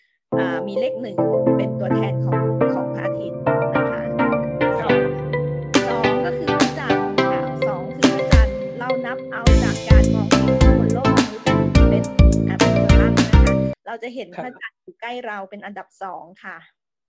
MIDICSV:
0, 0, Header, 1, 6, 480
1, 0, Start_track
1, 0, Key_signature, 0, "minor"
1, 0, Tempo, 571429
1, 272, Time_signature, 4, 2, 24, 8
1, 11536, End_track
2, 0, Start_track
2, 0, Title_t, "Synth pluck"
2, 0, Program_c, 0, 84
2, 272, Note_on_c, 0, 72, 99
2, 350, Note_off_c, 0, 72, 0
2, 639, Note_on_c, 0, 72, 79
2, 709, Note_off_c, 0, 72, 0
2, 992, Note_on_c, 0, 74, 83
2, 1070, Note_off_c, 0, 74, 0
2, 1119, Note_on_c, 0, 72, 71
2, 1189, Note_off_c, 0, 72, 0
2, 1233, Note_on_c, 0, 72, 88
2, 1578, Note_off_c, 0, 72, 0
2, 2193, Note_on_c, 0, 74, 98
2, 2271, Note_off_c, 0, 74, 0
2, 2561, Note_on_c, 0, 74, 85
2, 2630, Note_off_c, 0, 74, 0
2, 2912, Note_on_c, 0, 76, 82
2, 2991, Note_off_c, 0, 76, 0
2, 3040, Note_on_c, 0, 74, 71
2, 3109, Note_off_c, 0, 74, 0
2, 3152, Note_on_c, 0, 74, 95
2, 3497, Note_off_c, 0, 74, 0
2, 3632, Note_on_c, 0, 74, 82
2, 3977, Note_off_c, 0, 74, 0
2, 4111, Note_on_c, 0, 71, 99
2, 4190, Note_off_c, 0, 71, 0
2, 4480, Note_on_c, 0, 71, 84
2, 4549, Note_off_c, 0, 71, 0
2, 4833, Note_on_c, 0, 74, 86
2, 4911, Note_off_c, 0, 74, 0
2, 4960, Note_on_c, 0, 71, 71
2, 5029, Note_off_c, 0, 71, 0
2, 5073, Note_on_c, 0, 71, 80
2, 5418, Note_off_c, 0, 71, 0
2, 6032, Note_on_c, 0, 72, 101
2, 6111, Note_off_c, 0, 72, 0
2, 6400, Note_on_c, 0, 72, 82
2, 6470, Note_off_c, 0, 72, 0
2, 6753, Note_on_c, 0, 74, 84
2, 6831, Note_off_c, 0, 74, 0
2, 6880, Note_on_c, 0, 72, 71
2, 6949, Note_off_c, 0, 72, 0
2, 6992, Note_on_c, 0, 72, 92
2, 7337, Note_off_c, 0, 72, 0
2, 7473, Note_on_c, 0, 72, 80
2, 7818, Note_off_c, 0, 72, 0
2, 7952, Note_on_c, 0, 72, 97
2, 8030, Note_off_c, 0, 72, 0
2, 8320, Note_on_c, 0, 72, 81
2, 8390, Note_off_c, 0, 72, 0
2, 8673, Note_on_c, 0, 74, 87
2, 8751, Note_off_c, 0, 74, 0
2, 8801, Note_on_c, 0, 72, 72
2, 8870, Note_off_c, 0, 72, 0
2, 8913, Note_on_c, 0, 72, 84
2, 9258, Note_off_c, 0, 72, 0
2, 9874, Note_on_c, 0, 74, 101
2, 9952, Note_off_c, 0, 74, 0
2, 10240, Note_on_c, 0, 74, 82
2, 10309, Note_off_c, 0, 74, 0
2, 10593, Note_on_c, 0, 76, 87
2, 10671, Note_off_c, 0, 76, 0
2, 10720, Note_on_c, 0, 74, 73
2, 10789, Note_off_c, 0, 74, 0
2, 10832, Note_on_c, 0, 74, 88
2, 11177, Note_off_c, 0, 74, 0
2, 11313, Note_on_c, 0, 74, 83
2, 11536, Note_off_c, 0, 74, 0
2, 11536, End_track
3, 0, Start_track
3, 0, Title_t, "Ambient pad"
3, 0, Program_c, 1, 92
3, 273, Note_on_c, 1, 48, 76
3, 273, Note_on_c, 1, 57, 69
3, 273, Note_on_c, 1, 64, 67
3, 274, Note_on_c, 1, 72, 81
3, 2173, Note_off_c, 1, 48, 0
3, 2173, Note_off_c, 1, 64, 0
3, 2174, Note_off_c, 1, 57, 0
3, 2174, Note_off_c, 1, 72, 0
3, 2191, Note_on_c, 1, 58, 67
3, 2191, Note_on_c, 1, 65, 69
3, 2191, Note_on_c, 1, 72, 83
3, 2192, Note_on_c, 1, 50, 74
3, 4093, Note_off_c, 1, 58, 0
3, 4093, Note_off_c, 1, 65, 0
3, 4093, Note_off_c, 1, 72, 0
3, 4114, Note_on_c, 1, 59, 68
3, 4114, Note_on_c, 1, 67, 72
3, 4114, Note_on_c, 1, 71, 84
3, 5998, Note_off_c, 1, 50, 0
3, 6014, Note_off_c, 1, 59, 0
3, 6014, Note_off_c, 1, 71, 0
3, 6032, Note_on_c, 1, 60, 68
3, 6033, Note_on_c, 1, 52, 72
3, 6033, Note_on_c, 1, 72, 81
3, 6964, Note_off_c, 1, 67, 0
3, 6982, Note_off_c, 1, 60, 0
3, 6983, Note_off_c, 1, 52, 0
3, 6983, Note_off_c, 1, 72, 0
3, 11536, End_track
4, 0, Start_track
4, 0, Title_t, "Synth stab"
4, 0, Program_c, 2, 62
4, 270, Note_on_c, 2, 60, 91
4, 273, Note_on_c, 2, 64, 83
4, 275, Note_on_c, 2, 69, 98
4, 937, Note_off_c, 2, 60, 0
4, 938, Note_off_c, 2, 64, 0
4, 940, Note_off_c, 2, 69, 0
4, 989, Note_on_c, 2, 60, 78
4, 991, Note_on_c, 2, 64, 67
4, 994, Note_on_c, 2, 69, 79
4, 1213, Note_off_c, 2, 60, 0
4, 1214, Note_off_c, 2, 64, 0
4, 1215, Note_off_c, 2, 69, 0
4, 1229, Note_on_c, 2, 60, 92
4, 1232, Note_on_c, 2, 64, 88
4, 1234, Note_on_c, 2, 69, 100
4, 1369, Note_off_c, 2, 60, 0
4, 1371, Note_off_c, 2, 64, 0
4, 1372, Note_off_c, 2, 69, 0
4, 1597, Note_on_c, 2, 60, 71
4, 1599, Note_on_c, 2, 64, 67
4, 1601, Note_on_c, 2, 69, 78
4, 1724, Note_off_c, 2, 60, 0
4, 1725, Note_off_c, 2, 64, 0
4, 1726, Note_off_c, 2, 69, 0
4, 1949, Note_on_c, 2, 60, 75
4, 1951, Note_on_c, 2, 64, 71
4, 1954, Note_on_c, 2, 69, 83
4, 2089, Note_off_c, 2, 60, 0
4, 2091, Note_off_c, 2, 64, 0
4, 2092, Note_off_c, 2, 69, 0
4, 2189, Note_on_c, 2, 60, 88
4, 2192, Note_on_c, 2, 62, 81
4, 2195, Note_on_c, 2, 70, 101
4, 2857, Note_off_c, 2, 60, 0
4, 2858, Note_off_c, 2, 62, 0
4, 2859, Note_off_c, 2, 70, 0
4, 2909, Note_on_c, 2, 60, 75
4, 2913, Note_on_c, 2, 62, 68
4, 2915, Note_on_c, 2, 70, 82
4, 3133, Note_off_c, 2, 60, 0
4, 3134, Note_off_c, 2, 62, 0
4, 3136, Note_off_c, 2, 70, 0
4, 3150, Note_on_c, 2, 60, 92
4, 3153, Note_on_c, 2, 62, 82
4, 3154, Note_on_c, 2, 70, 100
4, 3290, Note_off_c, 2, 60, 0
4, 3291, Note_off_c, 2, 62, 0
4, 3292, Note_off_c, 2, 70, 0
4, 3518, Note_on_c, 2, 60, 76
4, 3520, Note_on_c, 2, 62, 65
4, 3523, Note_on_c, 2, 70, 84
4, 3644, Note_off_c, 2, 60, 0
4, 3645, Note_off_c, 2, 62, 0
4, 3647, Note_off_c, 2, 70, 0
4, 3870, Note_on_c, 2, 60, 75
4, 3872, Note_on_c, 2, 62, 68
4, 3876, Note_on_c, 2, 70, 84
4, 4010, Note_off_c, 2, 60, 0
4, 4011, Note_off_c, 2, 62, 0
4, 4013, Note_off_c, 2, 70, 0
4, 4109, Note_on_c, 2, 59, 88
4, 4112, Note_on_c, 2, 62, 82
4, 4115, Note_on_c, 2, 67, 101
4, 4777, Note_off_c, 2, 59, 0
4, 4778, Note_off_c, 2, 62, 0
4, 4779, Note_off_c, 2, 67, 0
4, 4830, Note_on_c, 2, 59, 77
4, 4833, Note_on_c, 2, 62, 72
4, 4835, Note_on_c, 2, 67, 85
4, 5053, Note_off_c, 2, 59, 0
4, 5055, Note_off_c, 2, 62, 0
4, 5056, Note_off_c, 2, 67, 0
4, 5070, Note_on_c, 2, 59, 89
4, 5073, Note_on_c, 2, 62, 84
4, 5076, Note_on_c, 2, 67, 106
4, 5210, Note_off_c, 2, 59, 0
4, 5211, Note_off_c, 2, 62, 0
4, 5213, Note_off_c, 2, 67, 0
4, 5439, Note_on_c, 2, 59, 78
4, 5441, Note_on_c, 2, 62, 68
4, 5444, Note_on_c, 2, 67, 82
4, 5565, Note_off_c, 2, 59, 0
4, 5566, Note_off_c, 2, 62, 0
4, 5568, Note_off_c, 2, 67, 0
4, 5792, Note_on_c, 2, 59, 75
4, 5794, Note_on_c, 2, 62, 71
4, 5796, Note_on_c, 2, 67, 88
4, 5931, Note_off_c, 2, 59, 0
4, 5932, Note_off_c, 2, 62, 0
4, 5933, Note_off_c, 2, 67, 0
4, 6030, Note_on_c, 2, 60, 94
4, 6033, Note_on_c, 2, 64, 84
4, 6035, Note_on_c, 2, 67, 96
4, 6697, Note_off_c, 2, 60, 0
4, 6698, Note_off_c, 2, 64, 0
4, 6699, Note_off_c, 2, 67, 0
4, 6750, Note_on_c, 2, 60, 76
4, 6752, Note_on_c, 2, 64, 66
4, 6754, Note_on_c, 2, 67, 80
4, 6973, Note_off_c, 2, 60, 0
4, 6974, Note_off_c, 2, 64, 0
4, 6975, Note_off_c, 2, 67, 0
4, 7950, Note_on_c, 2, 60, 91
4, 7953, Note_on_c, 2, 64, 84
4, 7956, Note_on_c, 2, 69, 102
4, 8617, Note_off_c, 2, 60, 0
4, 8619, Note_off_c, 2, 64, 0
4, 8620, Note_off_c, 2, 69, 0
4, 8671, Note_on_c, 2, 60, 76
4, 8673, Note_on_c, 2, 64, 74
4, 8676, Note_on_c, 2, 69, 82
4, 8893, Note_off_c, 2, 60, 0
4, 8895, Note_off_c, 2, 64, 0
4, 8896, Note_off_c, 2, 69, 0
4, 8910, Note_on_c, 2, 60, 93
4, 8913, Note_on_c, 2, 64, 86
4, 8915, Note_on_c, 2, 69, 108
4, 9050, Note_off_c, 2, 60, 0
4, 9051, Note_off_c, 2, 64, 0
4, 9052, Note_off_c, 2, 69, 0
4, 9278, Note_on_c, 2, 60, 76
4, 9280, Note_on_c, 2, 64, 68
4, 9283, Note_on_c, 2, 69, 83
4, 9404, Note_off_c, 2, 60, 0
4, 9405, Note_off_c, 2, 64, 0
4, 9407, Note_off_c, 2, 69, 0
4, 9630, Note_on_c, 2, 60, 76
4, 9632, Note_on_c, 2, 64, 73
4, 9634, Note_on_c, 2, 69, 84
4, 9770, Note_off_c, 2, 60, 0
4, 9771, Note_off_c, 2, 64, 0
4, 9772, Note_off_c, 2, 69, 0
4, 9869, Note_on_c, 2, 60, 91
4, 9871, Note_on_c, 2, 62, 86
4, 9874, Note_on_c, 2, 70, 99
4, 10536, Note_off_c, 2, 60, 0
4, 10537, Note_off_c, 2, 62, 0
4, 10539, Note_off_c, 2, 70, 0
4, 10589, Note_on_c, 2, 60, 76
4, 10592, Note_on_c, 2, 62, 71
4, 10594, Note_on_c, 2, 70, 86
4, 10813, Note_off_c, 2, 60, 0
4, 10814, Note_off_c, 2, 62, 0
4, 10815, Note_off_c, 2, 70, 0
4, 10830, Note_on_c, 2, 60, 98
4, 10832, Note_on_c, 2, 62, 88
4, 10835, Note_on_c, 2, 70, 104
4, 10970, Note_off_c, 2, 60, 0
4, 10971, Note_off_c, 2, 62, 0
4, 10972, Note_off_c, 2, 70, 0
4, 11197, Note_on_c, 2, 60, 73
4, 11200, Note_on_c, 2, 62, 71
4, 11202, Note_on_c, 2, 70, 86
4, 11324, Note_off_c, 2, 60, 0
4, 11325, Note_off_c, 2, 62, 0
4, 11326, Note_off_c, 2, 70, 0
4, 11536, End_track
5, 0, Start_track
5, 0, Title_t, "Tuba"
5, 0, Program_c, 3, 58
5, 7953, Note_on_c, 3, 33, 97
5, 8145, Note_off_c, 3, 33, 0
5, 8319, Note_on_c, 3, 33, 83
5, 8602, Note_off_c, 3, 33, 0
5, 8672, Note_on_c, 3, 36, 90
5, 8864, Note_off_c, 3, 36, 0
5, 8912, Note_on_c, 3, 33, 95
5, 9206, Note_off_c, 3, 33, 0
5, 9278, Note_on_c, 3, 33, 86
5, 9369, Note_off_c, 3, 33, 0
5, 9632, Note_on_c, 3, 31, 86
5, 9824, Note_off_c, 3, 31, 0
5, 9872, Note_on_c, 3, 34, 108
5, 10064, Note_off_c, 3, 34, 0
5, 10238, Note_on_c, 3, 33, 93
5, 10521, Note_off_c, 3, 33, 0
5, 10593, Note_on_c, 3, 34, 95
5, 10785, Note_off_c, 3, 34, 0
5, 10831, Note_on_c, 3, 34, 100
5, 11126, Note_off_c, 3, 34, 0
5, 11199, Note_on_c, 3, 36, 82
5, 11482, Note_off_c, 3, 36, 0
5, 11536, End_track
6, 0, Start_track
6, 0, Title_t, "Drums"
6, 4831, Note_on_c, 9, 38, 109
6, 4915, Note_off_c, 9, 38, 0
6, 5552, Note_on_c, 9, 38, 116
6, 5636, Note_off_c, 9, 38, 0
6, 6751, Note_on_c, 9, 38, 110
6, 6835, Note_off_c, 9, 38, 0
6, 6992, Note_on_c, 9, 38, 90
6, 6993, Note_on_c, 9, 36, 105
6, 7076, Note_off_c, 9, 38, 0
6, 7077, Note_off_c, 9, 36, 0
6, 7952, Note_on_c, 9, 42, 74
6, 7952, Note_on_c, 9, 49, 91
6, 7953, Note_on_c, 9, 36, 102
6, 8036, Note_off_c, 9, 42, 0
6, 8036, Note_off_c, 9, 49, 0
6, 8037, Note_off_c, 9, 36, 0
6, 8194, Note_on_c, 9, 42, 54
6, 8278, Note_off_c, 9, 42, 0
6, 8319, Note_on_c, 9, 36, 93
6, 8403, Note_off_c, 9, 36, 0
6, 8433, Note_on_c, 9, 42, 75
6, 8517, Note_off_c, 9, 42, 0
6, 8671, Note_on_c, 9, 38, 108
6, 8672, Note_on_c, 9, 42, 58
6, 8755, Note_off_c, 9, 38, 0
6, 8756, Note_off_c, 9, 42, 0
6, 8912, Note_on_c, 9, 36, 91
6, 8912, Note_on_c, 9, 42, 69
6, 8996, Note_off_c, 9, 36, 0
6, 8996, Note_off_c, 9, 42, 0
6, 9154, Note_on_c, 9, 42, 51
6, 9238, Note_off_c, 9, 42, 0
6, 9391, Note_on_c, 9, 38, 113
6, 9392, Note_on_c, 9, 42, 70
6, 9475, Note_off_c, 9, 38, 0
6, 9476, Note_off_c, 9, 42, 0
6, 9633, Note_on_c, 9, 42, 45
6, 9717, Note_off_c, 9, 42, 0
6, 9872, Note_on_c, 9, 36, 97
6, 9873, Note_on_c, 9, 42, 75
6, 9956, Note_off_c, 9, 36, 0
6, 9957, Note_off_c, 9, 42, 0
6, 10115, Note_on_c, 9, 42, 53
6, 10199, Note_off_c, 9, 42, 0
6, 10239, Note_on_c, 9, 36, 91
6, 10323, Note_off_c, 9, 36, 0
6, 10353, Note_on_c, 9, 42, 73
6, 10437, Note_off_c, 9, 42, 0
6, 10591, Note_on_c, 9, 38, 108
6, 10592, Note_on_c, 9, 42, 57
6, 10675, Note_off_c, 9, 38, 0
6, 10676, Note_off_c, 9, 42, 0
6, 10832, Note_on_c, 9, 36, 93
6, 10832, Note_on_c, 9, 42, 67
6, 10916, Note_off_c, 9, 36, 0
6, 10916, Note_off_c, 9, 42, 0
6, 11073, Note_on_c, 9, 38, 115
6, 11074, Note_on_c, 9, 42, 53
6, 11157, Note_off_c, 9, 38, 0
6, 11158, Note_off_c, 9, 42, 0
6, 11199, Note_on_c, 9, 36, 93
6, 11283, Note_off_c, 9, 36, 0
6, 11312, Note_on_c, 9, 42, 69
6, 11396, Note_off_c, 9, 42, 0
6, 11536, End_track
0, 0, End_of_file